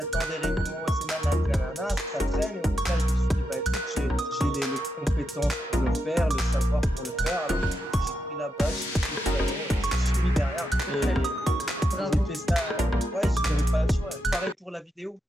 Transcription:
Already playing: ambient pad A#4
0.13 sub bass D#1, synth bell F#6, closed hi-hat
0.21 clap
0.43 sub bass D#1, synth stab F#3 C#4 D#4 F4 A#4, synth bell F#6, open hi-hat
0.57 sub bass D#1, synth stab F#3 C#4 D#4 F4 A#4, synth bell F#6, kick, cross-stick
0.65 closed hi-hat
0.87 synth bell C#6, kick, open hi-hat
1.01 closed hi-hat
1.10 clap
1.23 sub bass D#2, closed hi-hat
1.32 sub bass D#2, synth stab F#3 C#4 D#4 F4 A#4, open hi-hat
1.45 sub bass C#2, cross-stick
1.54 sub bass F#1, kick, cross-stick, closed hi-hat
1.76 open hi-hat
1.89 sub bass F#1, closed hi-hat
1.98 clap
2.20 sub bass F#1, synth stab G#3 C#4 D#4 F#4 A#4, open hi-hat
2.33 sub bass F#1, synth stab G#3 C#4 D#4 F#4 A#4
2.42 closed hi-hat
2.64 sub bass F#1, synth stab G#3 C#4 D#4 F#4 A#4, kick, open hi-hat
2.78 synth bell C#6, cross-stick, closed hi-hat
2.86 sub bass B1, clap
3.00 closed hi-hat
3.08 open hi-hat
3.30 sub bass B1, kick, cross-stick, closed hi-hat
3.52 open hi-hat
3.66 sub bass B1, synth bell F#6, closed hi-hat
3.74 synth bell F#6, clap
3.96 sub bass B1, synth stab B3 C#4 D#4 F#4 A#4, open hi-hat
4.10 sub bass B1, synth stab B3 C#4 D#4 F#4 A#4, cross-stick
4.19 synth bell D#6, closed hi-hat
4.32 synth bell D#6
4.40 synth stab B3 C#4 D#4 F#4 A#4, synth bell C#6, kick, open hi-hat
4.54 closed hi-hat
4.63 clap
4.76 closed hi-hat
4.85 open hi-hat
5.07 sub bass A#1, kick, cross-stick, closed hi-hat
5.29 open hi-hat
5.42 sub bass A#1, closed hi-hat
5.51 clap
5.73 sub bass A#1, synth stab G#3 B3 D4 F4 A#4, open hi-hat
5.86 sub bass A#1, synth stab G#3 B3 D4 F4 A#4
5.95 closed hi-hat
6.17 sub bass A#1, synth stab G#3 B3 D4 F4 A#4, kick, open hi-hat
6.30 synth bell D6, cross-stick, closed hi-hat
6.39 sub bass A#1, clap
6.52 closed hi-hat
6.61 open hi-hat
6.83 sub bass D#1, kick, cross-stick, closed hi-hat, noise sweep
6.97 closed hi-hat
7.05 open hi-hat
7.19 sub bass D#1, synth bell F#6, closed hi-hat
7.27 synth bell F#6, clap
7.49 sub bass D#1, synth stab F#3 C#4 D#4 F4 A#4, synth bell F#6, open hi-hat
7.63 sub bass D#1, synth stab F#3 C#4 D#4 F4 A#4, synth bell F#6, kick, cross-stick
7.71 closed hi-hat
7.93 sub bass D#1, synth bell C#6, kick, open hi-hat
8.07 closed hi-hat
8.59 sub bass F#1, synth stab G#3 C#4 D#4 F#4 A#4, ambient pad G#4, kick, closed hi-hat, crash, downlifter
8.82 open hi-hat
8.95 sub bass F#1, kick, closed hi-hat
9.04 clap
9.17 cross-stick
9.26 sub bass F#1, synth stab G#3 C#4 D#4 F#4 A#4, open hi-hat
9.39 sub bass F#1, synth stab G#3 C#4 D#4 F#4 A#4, cross-stick
9.48 closed hi-hat
9.70 sub bass F#1, synth stab G#3 C#4 D#4 F#4 A#4, kick, open hi-hat
9.84 synth bell C#6, cross-stick, closed hi-hat
9.92 sub bass B1, clap
10.06 closed hi-hat
10.14 open hi-hat
10.36 sub bass B1, kick, closed hi-hat
10.58 open hi-hat
10.72 sub bass B1, synth bell F#6, closed hi-hat
10.80 synth bell F#6, clap
10.94 cross-stick
11.02 sub bass B1, synth stab B3 C#4 D#4 F#4 A#4, open hi-hat
11.16 sub bass B1, synth stab B3 C#4 D#4 F#4 A#4, kick, cross-stick
11.24 synth bell D#6, closed hi-hat
11.38 synth bell D#6
11.46 synth stab B3 C#4 D#4 F#4 A#4, synth bell C#6, kick, open hi-hat
11.60 cross-stick, closed hi-hat
11.68 clap
11.82 kick, closed hi-hat
11.90 open hi-hat
12.13 sub bass A#1, kick, closed hi-hat
12.35 open hi-hat
12.48 sub bass A#1, kick, closed hi-hat
12.57 clap
12.70 cross-stick
12.79 sub bass A#1, synth stab G#3 B3 D4 F4 A#4, open hi-hat
12.92 sub bass A#1, synth stab G#3 B3 D4 F4 A#4, cross-stick
13.01 closed hi-hat
13.23 sub bass A#1, synth stab G#3 B3 D4 F4 A#4, kick, open hi-hat
13.37 synth bell D6, cross-stick, closed hi-hat
13.45 sub bass A#1, clap
13.59 closed hi-hat
13.67 open hi-hat
13.89 sub bass D#1, kick, closed hi-hat
14.11 open hi-hat
14.25 sub bass D#1, synth bell F#6, closed hi-hat
14.33 synth bell F#6, clap
14.47 cross-stick

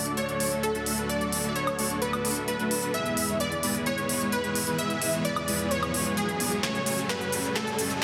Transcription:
Already playing: supersaw synth D2 D3 F#3 A3 D4 F#4 A4 D5, digital synth lead D5, riser
0.06 closed hi-hat
0.17 supersaw synth A3 D4 F#4 A4 D5, digital synth lead C#5, closed hi-hat
0.29 supersaw synth A3 D4 F#4 A4 D5, closed hi-hat
0.40 open hi-hat
0.52 supersaw synth A3 D4 F#4 A4 E5, closed hi-hat
0.63 digital synth lead A4, closed hi-hat
0.75 supersaw synth A3 D4 F#4 A4 E5, closed hi-hat
0.86 open hi-hat
0.98 supersaw synth A3 D4 F#4 A4 B4, closed hi-hat
1.09 supersaw synth A3 B3 D4 F#4 A4 D5, digital synth lead D5, closed hi-hat
1.21 closed hi-hat
1.32 open hi-hat
1.44 supersaw synth A3 D4 F#4 A4 E5, closed hi-hat
1.49 digital synth lead D5
1.56 supersaw synth A3 D4 F#4 A4 B4, digital synth lead C#5, closed hi-hat
1.67 closed hi-hat, high woodblock
1.79 supersaw synth A3 D4 F#4 A4 D5, open hi-hat
1.90 closed hi-hat
2.02 supersaw synth A3 D4 F#4 A4 D5, digital synth lead B4, closed hi-hat
2.13 supersaw synth A3 D4 F#4 A4 D5, closed hi-hat, high woodblock
2.25 open hi-hat
2.36 supersaw synth A3 D4 F#4 A4 E5, closed hi-hat
2.48 digital synth lead B4, closed hi-hat
2.59 supersaw synth A3 D4 F#4 A4 E5, closed hi-hat
2.71 open hi-hat
2.83 supersaw synth A3 D4 F#4 A4 B4, closed hi-hat
2.94 supersaw synth E2 E3 G#3 B3 E4 G#4 B4, digital synth lead E5, closed hi-hat
3.06 closed hi-hat
3.17 open hi-hat
3.29 supersaw synth G#3 B3 E4 G#4 C#5, closed hi-hat
3.40 supersaw synth G#3 B3 E4 G#4 B4, digital synth lead D5, closed hi-hat
3.52 closed hi-hat
3.63 supersaw synth G#3 B3 E4 G#4 B4, open hi-hat
3.75 closed hi-hat
3.86 supersaw synth G#3 B3 E4 G#4 B4, digital synth lead C#5, closed hi-hat
3.98 supersaw synth G#3 B3 E4 G#4 B4, closed hi-hat
4.09 open hi-hat
4.21 supersaw synth G#3 B3 E4 G#4 C#5, closed hi-hat
4.32 digital synth lead B4, closed hi-hat
4.44 supersaw synth G#3 B3 E4 G#4 C#5, closed hi-hat
4.55 open hi-hat
4.67 supersaw synth G#3 B3 E4 G#4 B4, closed hi-hat
4.79 supersaw synth C#3 G#3 B3 E4 G#4 B4, digital synth lead E5, closed hi-hat
4.90 closed hi-hat
5.02 open hi-hat
5.13 supersaw synth G#3 B3 E4 G#4 C#5, closed hi-hat
5.25 supersaw synth G#3 B3 E4 G#4 B4, digital synth lead D5, closed hi-hat
5.36 closed hi-hat, high woodblock
5.48 supersaw synth G#3 B3 E4 G#4 B4, open hi-hat
5.59 closed hi-hat
5.71 supersaw synth G#3 B3 E4 G#4 B4, digital synth lead C#5, closed hi-hat
5.83 supersaw synth G#3 B3 E4 G#4 B4, closed hi-hat, high woodblock
5.94 supersaw synth G#3 B3 E4 G#4 B4, open hi-hat
6.06 closed hi-hat
6.17 supersaw synth G#3 B3 E4 G#4 B4, digital synth lead G#4, closed hi-hat
6.29 closed hi-hat
6.40 supersaw synth G#3 B3 E4 G#4 D5, open hi-hat
6.52 supersaw synth G#3 B3 E4 G#4 C#5, closed hi-hat
6.63 supersaw synth F#2 F#3 A3 C#4 F#4 G#4 A4 G#5, digital synth lead C#5, snare, closed hi-hat, shaker
6.75 closed hi-hat, shaker
6.86 open hi-hat, shaker
6.98 supersaw synth A3 C#4 F#4 G#4 A4, closed hi-hat, shaker
7.09 supersaw synth A3 C#4 F#4 G#4 A4, digital synth lead B4, snare, closed hi-hat, shaker
7.21 closed hi-hat, shaker
7.32 supersaw synth A3 C#4 F#4 G#4 A4, open hi-hat, shaker
7.44 closed hi-hat, shaker
7.56 supersaw synth A3 C#4 F#4 G#4 A4, digital synth lead A4, snare, closed hi-hat, shaker
7.67 closed hi-hat, shaker
7.79 open hi-hat, shaker
7.90 supersaw synth A3 C#4 F#4 G#4 A4, closed hi-hat, shaker

